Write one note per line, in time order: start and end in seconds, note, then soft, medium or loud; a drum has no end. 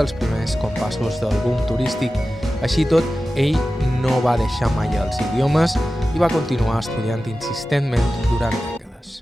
0.00 0.15 C#2 medium
0.00 0.18 D#4 medium
0.00 0.18 B4 medium
0.00 0.18 G#5 medium
0.07 0.36 B4 medium
0.20 0.43 D#2 loud
0.20 1.00 D#3 medium
0.20 0.54 D#4 medium
0.20 1.29 F#4 medium
0.20 0.54 F#4 medium
0.20 0.54 C#5 medium
0.20 1.29 D#5 medium
0.20 1.29 A#5 medium
0.20 kick medium
0.20 snare loud
0.20 closed hi-hat medium
0.36 0.50 C#5 medium
0.48 0.71 C#2 medium
0.48 0.77 D#5 loud
0.48 kick medium
0.48 closed hi-hat medium
0.63 snare soft
0.75 0.98 A#1 loud
0.75 0.86 C#4 medium
0.75 1.09 D#4 medium
0.75 1.10 F#4 medium
0.75 0.86 F#4 medium
0.75 0.87 A#4 medium
0.75 1.10 C#5 medium
0.75 0.91 C#5 medium
0.75 finger snap medium
0.75 snare loud
0.75 closed hi-hat loud
0.91 1.05 A#4 medium
1.03 1.26 G1 medium
1.03 1.11 C#4 medium
1.03 1.12 F#4 medium
1.03 1.12 A#4 medium
1.03 1.31 D#5 medium
1.03 closed hi-hat medium
1.31 1.65 G#1 medium
1.31 2.11 G#2 medium
1.31 1.65 F#4 medium
1.31 2.40 G#4 medium
1.31 1.65 G#4 medium
1.31 1.65 B4 loud
1.31 2.18 D#5 loud
1.31 2.40 F#5 medium
1.31 2.40 B5 medium
1.31 kick loud
1.31 snare loud
1.31 closed hi-hat medium
1.58 kick medium
1.58 closed hi-hat medium
1.73 1.84 G#1 medium
1.85 1.96 D#4 medium
1.85 2.20 F#4 medium
1.85 1.97 F#4 medium
1.85 2.20 G#4 medium
1.85 2.21 B4 medium
1.85 1.97 B4 medium
1.85 finger snap loud
1.85 snare loud
1.85 closed hi-hat loud
2.01 muted fingered electric bass stroke soft
2.15 2.37 G#2 medium
2.15 2.55 C#5 loud
2.15 kick medium
2.15 closed hi-hat medium
2.42 2.65 C#2 loud
2.42 3.22 C#3 medium
2.42 3.51 F4 medium
2.42 2.76 F4 medium
2.42 2.76 B4 medium
2.42 3.51 C#5 medium
2.42 2.77 C#5 medium
2.42 3.51 G#5 medium
2.42 kick medium
2.42 snare medium
2.42 closed hi-hat medium
2.57 2.71 B4 medium
2.70 2.93 B1 medium
2.70 2.84 G#4 medium
2.70 kick medium
2.70 closed hi-hat medium
2.85 3.64 B4 medium
2.85 snare soft
2.97 3.20 F#1 medium
2.97 3.08 C#4 medium
2.97 3.31 F4 medium
2.97 3.08 F4 medium
2.97 3.31 B4 medium
2.97 3.09 B4 medium
2.97 3.31 C#5 medium
2.97 finger snap medium
2.97 snare loud
2.97 closed hi-hat medium
3.25 3.48 G1 medium
3.25 closed hi-hat medium
3.54 3.87 G#1 medium
3.54 4.33 G#2 medium
3.54 3.87 F#4 loud
3.54 4.62 G#4 medium
3.54 3.87 G#4 medium
3.54 3.88 B4 loud
3.54 4.62 F#5 medium
3.54 4.62 B5 medium
3.54 kick loud
3.54 snare loud
3.54 closed hi-hat medium
3.81 kick medium
3.81 closed hi-hat medium
3.95 4.06 B1 medium
4.07 4.18 D#4 medium
4.07 4.19 F#4 medium
4.07 4.42 F#4 medium
4.07 4.42 G#4 medium
4.07 4.19 B4 medium
4.07 4.43 B4 medium
4.07 4.24 F#5 medium
4.07 finger snap loud
4.07 snare loud
4.07 closed hi-hat loud
4.23 4.37 G#5 medium
4.23 muted fingered electric bass stroke medium
4.37 4.59 C#2 medium
4.37 4.52 B5 loud
4.37 kick medium
4.37 closed hi-hat medium
4.53 4.80 G#5 medium
4.64 4.87 D#2 loud
4.64 5.44 D#3 medium
4.64 4.98 D#4 medium
4.64 5.73 F#4 medium
4.64 4.98 F#4 medium
4.64 4.98 C#5 medium
4.64 5.73 D#5 medium
4.64 5.73 A#5 medium
4.64 kick loud
4.64 snare loud
4.64 closed hi-hat medium
4.80 4.93 F#5 medium
4.92 5.21 C#2 loud
4.92 5.08 D#5 medium
4.92 kick medium
4.92 closed hi-hat medium
5.08 5.86 F#5 medium
5.19 5.42 A#1 loud
5.19 5.29 C#4 medium
5.19 5.53 D#4 medium
5.19 5.30 F#4 medium
5.19 5.53 F#4 medium
5.19 5.30 A#4 medium
5.19 5.53 C#5 medium
5.19 finger snap medium
5.19 snare loud
5.19 closed hi-hat loud
5.47 5.70 G1 medium
5.47 5.55 C#4 medium
5.47 5.55 F#4 medium
5.47 5.56 A#4 medium
5.47 closed hi-hat medium
5.75 6.09 G#1 loud
5.75 6.55 G#2 medium
5.75 6.84 D#4 medium
5.75 6.09 F#4 loud
5.75 6.09 G#4 loud
5.75 6.83 B4 medium
5.75 6.09 B4 loud
5.75 6.83 G#5 medium
5.75 kick loud
5.75 snare loud
5.75 closed hi-hat medium
6.02 kick loud
6.02 closed hi-hat medium
6.18 6.28 G#1 loud
6.29 6.40 D#4 medium
6.29 6.64 F#4 loud
6.29 6.41 F#4 medium
6.29 6.64 G#4 medium
6.29 6.65 B4 loud
6.29 6.41 B4 medium
6.29 finger snap loud
6.29 snare loud
6.29 closed hi-hat loud
6.45 muted fingered electric bass stroke medium
6.58 6.81 G#2 medium
6.58 6.70 G#3 medium
6.58 6.70 F#4 medium
6.58 6.70 B4 medium
6.58 kick medium
6.58 closed hi-hat medium
6.84 7.65 C#3 medium
6.84 7.25 G#3 medium
6.84 7.94 C#4 medium
6.84 7.25 F4 medium
6.84 7.19 F4 medium
6.84 7.25 B4 loud
6.84 7.94 B4 medium
6.84 7.19 B4 medium
6.84 7.20 C#5 loud
6.84 7.94 F5 medium
7.41 7.51 C#4 medium
7.41 7.74 F4 medium
7.41 7.52 F4 medium
7.41 7.74 B4 medium
7.41 7.52 B4 loud
7.41 7.75 C#5 loud
7.96 8.30 A#1 medium
7.96 8.76 A#2 medium
7.96 8.30 F4 medium
7.96 8.30 G#4 medium
7.96 8.78 A#4 loud
7.96 8.30 A#4 medium
7.96 8.30 C#5 medium
7.96 8.10 G#5 medium
7.96 8.78 A#5 loud
7.96 kick loud
7.96 snare loud
7.96 crash loud
8.24 8.54 A#5 loud
8.24 kick loud
8.24 closed hi-hat medium
8.38 8.49 C2 medium
8.51 8.78 F4 medium
8.51 8.78 G#4 medium
8.51 8.78 A#4 medium
8.51 8.78 C#5 medium
8.51 8.78 G#5 loud
8.51 finger snap loud
8.51 snare loud
8.51 closed hi-hat loud
8.66 muted fingered electric bass stroke medium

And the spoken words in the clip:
els primers compassos del boom turístic. Així tot, ell no va deixar mai els idiomes i va continuar estudiant insistentment durant dècades.